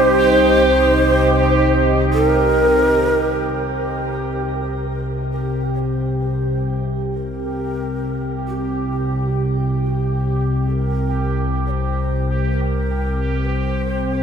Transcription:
Already playing: C2 C3 D#4 G4 C5 D#5
2.14 A4
2.27 A#4
3.50 C2 C3 G4 C5
4.41 A#4
5.31 A#4
5.75 C#5
5.79 C5
6.20 C5
7.14 A#4
8.47 G4
8.90 G4
9.83 F#4
9.94 G4
10.73 A#4
11.67 C#5
11.71 C5
12.54 A#4
13.44 C5

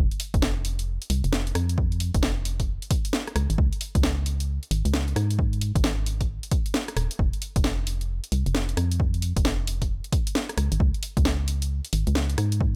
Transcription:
0.11 closed hi-hat
0.20 open hi-hat
0.34 F1, kick, closed hi-hat
0.42 snare
0.65 open hi-hat
0.79 closed hi-hat
1.02 closed hi-hat
1.10 C2, open hi-hat
1.24 F1, closed hi-hat
1.33 snare
1.47 closed hi-hat
1.55 F2, cross-stick, open hi-hat
1.69 closed hi-hat
1.78 kick
1.92 closed hi-hat
2.00 open hi-hat
2.14 F1, kick, closed hi-hat
2.23 snare
2.45 open hi-hat
2.60 kick, open hi-hat
2.82 closed hi-hat
2.91 kick, open hi-hat
3.05 closed hi-hat
3.13 snare
3.27 cross-stick, closed hi-hat
3.36 C#2, cross-stick, open hi-hat
3.50 G#1, closed hi-hat
3.58 C#2, kick
3.73 closed hi-hat
3.81 open hi-hat
3.95 C#2, kick, closed hi-hat
4.03 snare
4.26 open hi-hat
4.40 closed hi-hat
4.63 closed hi-hat
4.71 G#1, open hi-hat
4.85 C#2, closed hi-hat
4.94 snare
5.08 closed hi-hat
5.16 G#2, cross-stick, open hi-hat
5.31 closed hi-hat
5.39 kick
5.53 closed hi-hat
5.61 open hi-hat
5.75 G#1, kick, closed hi-hat
5.84 snare
6.06 open hi-hat
6.21 kick, open hi-hat
6.43 closed hi-hat
6.51 kick, open hi-hat
6.66 closed hi-hat
6.74 snare
6.88 cross-stick, closed hi-hat
6.97 D#1, cross-stick, open hi-hat
7.11 closed hi-hat
7.19 F1, kick
7.33 closed hi-hat
7.42 open hi-hat
7.56 F1, kick, closed hi-hat
7.64 snare
7.87 open hi-hat
8.01 closed hi-hat
8.24 closed hi-hat
8.32 C2, open hi-hat
8.46 F1, closed hi-hat
8.55 snare
8.69 closed hi-hat
8.77 F2, cross-stick, open hi-hat
8.92 closed hi-hat
9.00 kick
9.14 closed hi-hat
9.22 open hi-hat
9.37 F1, kick, closed hi-hat
9.45 snare
9.67 open hi-hat
9.82 kick, open hi-hat
10.04 closed hi-hat
10.12 kick, open hi-hat
10.27 closed hi-hat
10.35 snare
10.49 cross-stick, closed hi-hat
10.58 C#2, cross-stick, open hi-hat
10.72 G#1, closed hi-hat
10.80 C#2, kick
10.94 closed hi-hat
11.03 open hi-hat
11.17 C#2, kick, closed hi-hat
11.25 snare
11.48 open hi-hat
11.62 closed hi-hat
11.85 closed hi-hat
11.93 G#1, open hi-hat
12.07 C#2, closed hi-hat
12.15 snare
12.30 closed hi-hat
12.38 G#2, cross-stick, open hi-hat
12.52 closed hi-hat
12.61 kick

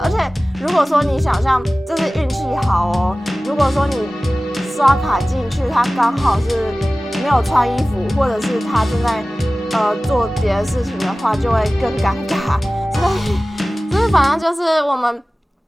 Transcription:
0.04 F#1 F#3, kick, closed hi-hat
0.35 kick, closed hi-hat
0.55 snare
0.68 C#4, snare, closed hi-hat
0.87 closed hi-hat
1.01 E1 G4, kick, closed hi-hat
1.19 kick
1.33 kick, closed hi-hat
1.65 D5, kick, closed hi-hat
1.97 snare, closed hi-hat
2.15 kick
2.30 A1 G5, closed hi-hat
2.61 G#1 D#3 F#3 G#3 B3 F#4, kick, closed hi-hat
2.94 kick, closed hi-hat
3.26 D#4, snare, closed hi-hat
3.45 closed hi-hat
3.59 F#4, kick, snare, open hi-hat
3.77 kick
3.92 closed hi-hat
4.23 B4, kick, closed hi-hat
4.55 snare, closed hi-hat
4.88 G1 F#5, kick, closed hi-hat
5.19 F#1 E3 F#3 A3 C#4, kick, closed hi-hat
5.52 kick, closed hi-hat
5.71 snare
5.84 C#4, snare, closed hi-hat
6.03 closed hi-hat
6.17 E1 G3 B3 D4 G4, kick, open hi-hat
6.35 kick
6.50 closed hi-hat
6.81 D5, kick, closed hi-hat
7.13 snare, closed hi-hat
7.31 kick
7.46 A1 G5, closed hi-hat
7.77 G#1 D#3 F#3 G#3 F#4, kick, closed hi-hat
8.10 kick, closed hi-hat
8.42 D#4, snare, closed hi-hat
8.61 closed hi-hat
8.75 F#4, kick, snare, open hi-hat
8.93 kick
9.08 closed hi-hat
9.39 B4, kick, closed hi-hat
9.71 snare, closed hi-hat
10.04 G1 F#5, kick, closed hi-hat
10.36 F#1 E3 F#3 A3 C#4, kick, closed hi-hat
10.68 kick, closed hi-hat
10.87 snare
11.00 C#4, snare, closed hi-hat
11.19 closed hi-hat
11.33 E1 G3 B3 D4 G4, kick, closed hi-hat
11.51 kick
11.65 kick, closed hi-hat
11.97 D5, kick, closed hi-hat
12.29 snare, closed hi-hat
12.47 kick
12.62 A1 G5, closed hi-hat
12.93 G#1 G#3 F#4 G#4 B4, kick, closed hi-hat, crash
13.26 kick, closed hi-hat
13.58 D#4, snare, closed hi-hat
13.77 closed hi-hat
13.91 F#4, kick, snare, open hi-hat
14.09 kick
14.24 closed hi-hat

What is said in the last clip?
而且如果说你想象这是运气好哦，如果说你刷卡进去，他刚好是没有穿衣服，或者是他正在呃做别的事情的话，就会更尴尬。所以所以反正就是我们